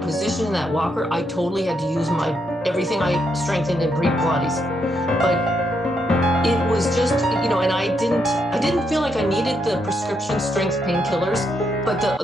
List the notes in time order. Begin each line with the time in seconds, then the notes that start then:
Already playing: F#2 A#3
0.00 F#4
0.13 C#5
0.27 F2
0.41 C4
0.55 D#4
0.69 A4
0.84 A#1
0.98 A#3
1.13 C#4
1.27 A#4
1.41 C#4
1.55 C#5
1.69 A#5
1.82 C#5
1.96 A#1 D5
2.08 A#5
2.21 F5
2.35 A#5
2.48 D4 D5
2.61 C5
2.74 A#3 D5
2.87 A#5
3.00 D2 D5
3.13 A#5
3.27 F5
3.40 A#5
3.53 D5
3.67 C5
3.79 A#3 D5
3.92 A#5
4.04 F1 F2 C5
4.18 A5
4.31 F5
4.44 A5
4.57 C5
4.70 A#4
4.83 C4 C5
4.96 A5
5.08 A1 C5
5.20 F5
5.33 C5
5.46 F5
5.59 C5
5.72 A#4
5.85 C4 C5
5.97 F5
6.09 F1 F2 C5
6.22 G#5
6.35 F5
6.47 G#5
6.60 C5
6.72 A#4
6.85 C4 C5
6.98 G#5
7.10 A#1 C#5
7.23 A#5
7.36 F5
7.49 A#5
7.61 C#5
7.74 C5
7.86 C#4 C#5
7.98 A#5
8.11 A#1 D5
8.25 G#5
8.38 F5
8.51 G#5
8.64 D#2 C#5
8.77 G5
8.91 D#5
9.05 G5
9.18 G#1 G#2 C#5
9.33 G#5
9.46 F5
9.60 G#5
9.74 G#2 C5
9.88 G#5
10.02 D#5
10.16 G#5
10.29 C#2
10.42 C#4
10.55 G#4
10.69 C#5
10.82 F5
10.94 G#5
11.08 F5
11.21 C#5
11.34 C2
11.47 D#4
11.60 G#4
11.73 D#5
11.85 F#5
11.98 G#5
12.12 F#5